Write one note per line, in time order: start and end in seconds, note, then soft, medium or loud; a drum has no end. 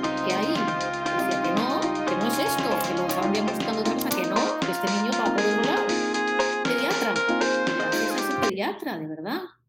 0.00 1.15 G3 medium
0.00 1.16 C4 medium
0.00 1.16 D#4 medium
0.00 0.36 D#4 loud
0.00 0.56 D#4 loud
0.00 1.16 F4 medium
0.00 4.07 F4 medium
0.00 4.07 C6 medium
0.04 2.05 C#2 medium
0.04 0.36 F4 medium
0.04 0.36 G4 medium
0.04 0.36 C5 loud
0.04 4.07 D#5 medium
0.04 2.06 G5 medium
0.04 closed hi-hat medium
0.17 closed hi-hat soft
0.30 closed hi-hat medium
0.43 closed hi-hat soft
0.55 1.05 F4 loud
0.55 snare loud
0.55 closed hi-hat medium
0.68 0.87 D#4 medium
0.68 0.87 F4 medium
0.68 0.87 G4 medium
0.68 0.87 C5 medium
0.68 closed hi-hat soft
0.81 closed hi-hat medium
0.94 closed hi-hat soft
1.05 1.25 D#4 medium
1.05 1.58 F4 loud
1.05 1.25 F4 medium
1.05 1.25 G4 medium
1.05 1.25 C5 medium
1.05 closed hi-hat medium
1.18 1.79 G3 medium
1.18 1.79 C4 medium
1.18 1.79 D#4 medium
1.18 1.80 F4 medium
1.18 closed hi-hat soft
1.31 closed hi-hat medium
1.43 1.63 D#4 medium
1.43 1.63 F4 medium
1.43 1.63 G4 medium
1.43 1.63 C5 medium
1.43 closed hi-hat soft
1.56 2.09 D#4 medium
1.56 snare loud
1.56 closed hi-hat medium
1.70 closed hi-hat soft
1.81 3.19 G3 medium
1.81 3.19 D#4 medium
1.81 3.20 F4 medium
1.81 muted clean electric guitar stroke soft
1.81 closed hi-hat medium
1.95 closed hi-hat soft
2.07 4.08 C#2 medium
2.07 3.60 C#4 loud
2.07 2.39 D#4 loud
2.07 2.39 F4 medium
2.07 2.39 G4 medium
2.07 2.39 C5 loud
2.07 4.09 F5 medium
2.07 closed hi-hat medium
2.21 closed hi-hat soft
2.33 closed hi-hat medium
2.46 closed hi-hat soft
2.58 snare loud
2.58 closed hi-hat medium
2.71 2.90 D#4 medium
2.71 2.90 F4 medium
2.71 2.90 G4 medium
2.71 2.90 C5 medium
2.71 closed hi-hat soft
2.84 snare soft
2.84 closed hi-hat medium
2.97 closed hi-hat soft
3.08 3.28 D#4 medium
3.08 3.28 F4 medium
3.08 3.28 G4 medium
3.08 3.29 C#5 medium
3.08 closed hi-hat medium
3.21 3.82 G3 medium
3.21 3.83 D#4 medium
3.21 3.83 F4 medium
3.21 closed hi-hat soft
3.35 closed hi-hat medium
3.47 3.66 D#4 medium
3.47 3.66 F4 medium
3.47 3.66 G4 medium
3.47 3.67 C5 medium
3.47 closed hi-hat soft
3.60 snare loud
3.60 closed hi-hat medium
3.73 closed hi-hat soft
3.85 4.36 A#3 medium
3.85 4.36 C4 medium
3.85 4.36 D#4 medium
3.85 4.36 F4 medium
3.85 muted clean electric guitar stroke soft
3.85 closed hi-hat medium
3.99 closed hi-hat soft
4.11 4.63 D#4 medium
4.11 8.49 F4 medium
4.11 8.49 C5 medium
4.11 6.12 A#5 medium
4.11 closed hi-hat medium
4.24 closed hi-hat soft
4.36 4.49 F4 loud
4.36 4.49 G#4 medium
4.36 4.49 A#4 medium
4.36 4.49 C5 loud
4.36 open hi-hat loud
4.49 closed hi-hat soft
4.61 5.12 F4 medium
4.61 muted clean electric guitar stroke soft
4.61 snare loud
4.61 closed hi-hat medium
4.75 closed hi-hat soft
4.87 muted clean electric guitar stroke medium
4.87 open hi-hat loud
5.00 muted clean electric guitar stroke soft
5.00 closed hi-hat soft
5.12 5.36 F4 medium
5.12 closed hi-hat medium
5.24 5.85 A#3 medium
5.24 5.86 C4 medium
5.24 5.86 D#4 medium
5.24 5.86 F4 medium
5.24 closed hi-hat soft
5.38 5.57 F4 medium
5.38 5.57 G#4 medium
5.38 6.10 G#4 loud
5.38 5.57 A#4 loud
5.38 5.57 D#5 loud
5.38 open hi-hat medium
5.51 closed hi-hat soft
5.64 snare loud
5.64 closed hi-hat medium
5.76 5.89 F4 medium
5.76 5.89 G#4 medium
5.76 5.89 A#4 medium
5.76 5.89 C5 medium
5.76 closed hi-hat soft
5.88 7.25 A#3 medium
5.88 7.26 C4 medium
5.88 7.26 D#4 medium
5.88 7.26 F4 medium
5.88 open hi-hat loud
6.01 muted clean electric guitar stroke soft
6.14 6.61 G#4 loud
6.14 8.15 G#5 medium
6.14 closed hi-hat medium
6.27 closed hi-hat soft
6.39 6.52 F4 loud
6.39 6.52 G#4 medium
6.39 6.53 A#4 loud
6.39 6.53 C5 loud
6.39 open hi-hat loud
6.53 closed hi-hat soft
6.65 7.12 A#4 loud
6.65 muted clean electric guitar stroke soft
6.65 snare loud
6.65 closed hi-hat medium
6.78 closed hi-hat soft
6.90 muted clean electric guitar stroke medium
6.90 snare soft
6.90 open hi-hat loud
7.03 muted clean electric guitar stroke soft
7.03 closed hi-hat soft
7.16 7.43 A#4 loud
7.16 closed hi-hat medium
7.28 7.89 A#3 medium
7.28 7.89 C4 medium
7.28 7.89 D#4 medium
7.28 7.90 F4 loud
7.28 closed hi-hat soft
7.41 7.60 F4 medium
7.41 7.60 G#4 medium
7.41 7.60 A#4 loud
7.41 7.61 C5 loud
7.41 8.12 C5 loud
7.41 open hi-hat loud
7.54 closed hi-hat soft
7.67 snare loud
7.67 closed hi-hat medium
7.79 7.92 F4 medium
7.79 7.92 G#4 medium
7.79 7.92 A#4 medium
7.79 7.92 D#5 loud
7.79 closed hi-hat soft
7.91 8.49 G#3 medium
7.91 8.49 D#4 medium
7.91 8.49 F4 medium
7.91 open hi-hat loud
8.05 muted clean electric guitar stroke soft
8.11 8.20 G#4 medium
8.17 8.49 C#3 medium
8.17 8.49 D#4 medium
8.17 8.49 G4 loud
8.17 8.49 G5 medium
8.17 closed hi-hat medium
8.31 closed hi-hat soft
8.43 8.49 C#4 medium
8.43 8.49 D#4 medium
8.43 8.49 F4 loud
8.43 8.49 G4 loud
8.43 8.49 C5 loud
8.43 open hi-hat loud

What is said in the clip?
que ahí decía que no, que no es esto, que lo estaban diagnosticando otra cosa, que no, que este niño va por otro lado. Pediatra. Y gracias a ese pediatra, de verdad,